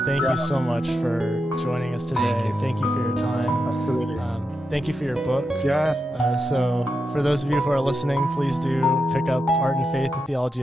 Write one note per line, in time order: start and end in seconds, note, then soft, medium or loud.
0.00 0.18 B2 medium
0.00 0.20 F#3 soft
0.00 0.18 D#4 soft
0.00 0.19 F#4 soft
0.19 2.14 E3 medium
0.19 1.56 E6 loud
0.55 1.52 B3 soft
0.88 1.20 E4 medium
1.20 2.16 G#4 medium
1.51 2.17 B3 medium
1.51 2.20 C#6 medium
2.16 4.12 G#2 medium
2.16 2.85 B5 medium
2.51 3.48 D#3 soft
2.83 4.13 B3 medium
2.83 3.51 D#6 medium
3.16 4.13 D#4 medium
3.48 4.14 D#3 medium
3.48 5.47 B5 medium
4.16 5.47 F#2 medium
4.49 5.48 D#3 soft
4.83 5.49 F#3 soft
5.16 5.50 D#4 soft
5.16 5.48 B4 medium
5.50 5.84 F#2 medium
5.50 5.83 C#5 medium
5.85 6.18 C#3 soft
5.85 6.17 D#5 medium
6.19 8.15 B2 medium
6.19 6.89 F#5 medium
6.53 7.82 F#3 soft
6.86 8.15 D#4 soft
6.86 7.56 C#6 medium
7.52 8.17 B4 soft
7.52 8.16 B5 medium
7.86 8.18 F#4 soft
8.17 10.11 E3 medium
8.17 8.86 B5 medium
8.50 9.78 B3 soft
8.83 10.11 G#4 soft
8.83 9.51 A#5 medium
9.48 10.13 E5 medium
9.48 9.94 G#5 medium
9.82 10.14 B4 medium
10.13 10.26 C#3 medium
10.13 10.26 C#6 medium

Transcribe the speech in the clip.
thank yeah. you so much for joining us today. Thank you, thank you for your time. Absolutely. Um, thank you for your book. Yeah. Uh, so, for those of you who are listening, please do pick up Art and Faith: The Theology